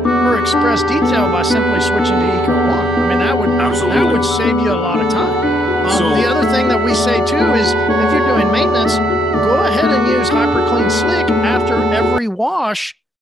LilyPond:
<<
  \new Staff \with { instrumentName = "Glockenspiel" } { \time 5/4 \key d \mixolydian \tempo 4 = 123 d'''4 a''2~ a''8. r4 r16 | r2. b''16 d'''16 e'''4.~ | e'''4 r1 | a''2~ a''8. r2 r16 |
d'''2~ d'''8. r2 r16 | }
  \new Staff \with { instrumentName = "Oboe" } { \time 5/4 \key d \mixolydian fis'4 g'4 a'4 b'4 a'4 | g'2 g'8 b'4 r4. | a'4 b'4 cis''4 e''4 d''4 | b'4 cis''4 d''4 e''4 d''4 |
fis'4 a'4 b'4 a'2 | }
  \new Staff \with { instrumentName = "Felt piano" } { \time 5/4 \key d \mixolydian b8 g'8 d'8 g'8 b8 g'8 b8 g'8 b8 g'8 | b8 g'8 b8 g'8 b8 g'8 b8 g'8 b8 a'8 | a8 fis'8 d'8 fis'8 a8 fis'8 a8 fis'8 a8 fis'8 | a8 fis'8 a8 fis'8 a8 fis'8 a8 fis'8 a8 a'8 |
a8 fis'8 d'8 fis'8 a8 fis'8 a8 fis'8 a8 fis'8 | }
  \new Staff \with { instrumentName = "String section" } { \clef bass \time 5/4 \key d \mixolydian << { <d fis''>1~ <d fis''>4~ | <d fis''>1~ <d fis''>4~ | <d fis''>1~ <d fis''>4~ | <d fis''>1~ <d fis''>4~ |
<d fis''>1~ <d fis''>4 | } \\ { g1~ g4~ | g1~ g4 | a1~ a4~ | a1~ a4~ |
a1~ a4 | } >> }
  \new Staff \with { instrumentName = "Bass clarinet" } { \clef bass \time 5/4 \key d \mixolydian e,1~ e,4~ | e,1~ e,4 | e,1~ e,4~ | e,1~ e,4 |
e,1~ e,4 | }
>>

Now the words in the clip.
per express detail by simply switching to Eco One. I mean, that would absolutely that would save you a lot of time. Um, so, the other thing that we say too is if you're doing maintenance, go ahead and use HyperClean Slick after every wash.